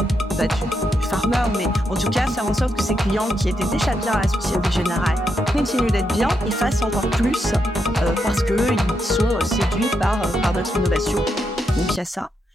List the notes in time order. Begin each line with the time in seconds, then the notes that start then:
Already playing: G#3 D#4
0.10 G#3, kick, closed hi-hat
0.20 A#3, closed hi-hat, high woodblock
0.30 G#1 G#3, open hi-hat
0.41 F#1 A#3, closed hi-hat
0.51 G#3, kick, clap, closed hi-hat, high woodblock
0.61 G#1 B3, closed hi-hat
0.72 A#4, open hi-hat, high woodblock
0.82 G#1 G#4, closed hi-hat
0.92 F#3, kick, closed hi-hat
1.03 A#3, closed hi-hat, high woodblock
1.13 G#1 G#3, open hi-hat
1.23 G#1 A#3, closed hi-hat, high woodblock
1.34 G#3, kick, clap, closed hi-hat
1.44 B1 G#3, clap, closed hi-hat
1.54 A#4, open hi-hat, high woodblock
1.65 B1 G#3, closed hi-hat
1.75 G#3 A#3, kick, closed hi-hat, high woodblock
1.85 A#3, closed hi-hat
1.96 G#1 G#3, open hi-hat
2.06 G#2 A#3, closed hi-hat, high woodblock
2.17 G#3, kick, clap, closed hi-hat
2.27 G#1 B3, closed hi-hat, high woodblock
2.37 A#4, open hi-hat
2.48 G#1 G#4, closed hi-hat
2.58 F#3, kick, closed hi-hat, high woodblock
2.68 A#3, closed hi-hat
2.79 D#2 G#3, open hi-hat, high woodblock
2.89 G#1 A#3, closed hi-hat
2.99 G#3, kick, clap, closed hi-hat
3.10 G#1 G#3, closed hi-hat, high woodblock
3.20 A#4, open hi-hat
3.30 G#1 G#3, closed hi-hat, high woodblock
3.41 G#3, kick, closed hi-hat
3.51 A#3, closed hi-hat
3.61 G#1 G#3, open hi-hat, high woodblock
3.72 F#1 A#3, closed hi-hat
3.82 G#3, kick, clap, closed hi-hat, high woodblock
3.92 G#1 B3, closed hi-hat
4.03 A#4, open hi-hat
4.13 G#1 G#4, closed hi-hat, high woodblock
4.23 F#3, kick, closed hi-hat
4.34 A#3, closed hi-hat, high woodblock
4.44 G#1 G#3, open hi-hat
4.54 G#1 F#3, closed hi-hat
4.65 G#4, kick, clap, closed hi-hat, high woodblock
4.75 G#2 G#3, clap, closed hi-hat
4.85 G#4, open hi-hat, high woodblock
4.96 G#1 G#3, closed hi-hat
5.06 G#3 D#4 F#4, kick, closed hi-hat, high woodblock
5.17 A#3, closed hi-hat
5.27 G#1 G#3, open hi-hat, high woodblock
5.37 G#2 A#3 D#4, closed hi-hat
5.48 G#3, kick, clap, closed hi-hat
5.58 G#1 B3, closed hi-hat, high woodblock
5.68 A#4, open hi-hat
5.79 G#1 F#4 G#4, closed hi-hat, high woodblock
5.89 F#3, kick, closed hi-hat
5.99 A#3, closed hi-hat
6.10 D#2 G#3, open hi-hat, high woodblock
6.20 G#1 A#3 G#4, closed hi-hat
6.30 A#4, kick, clap, closed hi-hat, high woodblock
6.41 G#1 G#3, closed hi-hat
6.51 A#4, open hi-hat
6.61 G#1 G#3, closed hi-hat, high woodblock
6.72 G#3 G#4, kick, closed hi-hat
6.82 A#3, closed hi-hat, high woodblock
6.92 G#1 G#3, open hi-hat
7.03 F#1 A#3 F#4, closed hi-hat
7.13 G#3, kick, clap, closed hi-hat, high woodblock
7.23 G#1 B3, closed hi-hat
7.34 A#4, open hi-hat, high woodblock
7.44 G#1 G#4, closed hi-hat
7.54 F#3, kick, closed hi-hat
7.65 A#3, closed hi-hat, high woodblock
7.75 G#1 G#3, open hi-hat
7.85 G#1 A#3 A#4, closed hi-hat, high woodblock
7.96 A#4, kick, clap, closed hi-hat
8.06 B1 G#3, clap, closed hi-hat
8.16 A#4 B4, open hi-hat, high woodblock
8.27 B1 G#3, closed hi-hat
8.37 G#3 C#4 A#4, kick, closed hi-hat, high woodblock
8.48 A#3, closed hi-hat
8.58 G#1 G#3, open hi-hat
8.68 G#2 A#3 G#4, closed hi-hat, high woodblock
8.79 G#3, kick, clap, closed hi-hat
8.89 G#1 B3, closed hi-hat, high woodblock
8.99 A#4, open hi-hat
9.10 G#1 G#4 A#4, closed hi-hat
9.20 F#3, kick, closed hi-hat, high woodblock
9.30 A#3, closed hi-hat
9.41 D#2 G#3, open hi-hat, high woodblock
9.51 G#1 A#3 B4, closed hi-hat
9.61 A#4, kick, clap, closed hi-hat
9.72 G#1 G#3, closed hi-hat, high woodblock
9.82 A#4 C#5, open hi-hat
9.92 G#1 G#3, closed hi-hat, high woodblock
10.03 G#3 G#4, kick, closed hi-hat
10.13 A#3, closed hi-hat
10.23 G#1 G#3, open hi-hat, high woodblock
10.34 F#1 A#3 F#4, closed hi-hat
10.44 G#3, kick, clap, closed hi-hat, high woodblock
10.54 G#1 B3, closed hi-hat
10.65 A#4, open hi-hat
10.75 G#1 G#4, closed hi-hat, high woodblock
10.86 F#3, kick, closed hi-hat, swell
10.96 A#3, closed hi-hat, high woodblock
11.06 G#1 D#4, open hi-hat
11.17 F#1 G#4 B4, closed hi-hat
11.27 snare
11.37 snare
11.58 snare
11.68 G#3 D#4 F#4, kick, closed hi-hat, crash, impact, high woodblock
11.79 A#3, closed hi-hat
11.89 G#1 G#3, open hi-hat, high woodblock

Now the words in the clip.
pas du, du, farmer, mais en tout cas faire en sorte que ces clients qui étaient déjà bien à la Société Générale continuent d'être bien et fassent encore plus parce que ils sont séduits par par notre innovation. Donc il y a ça.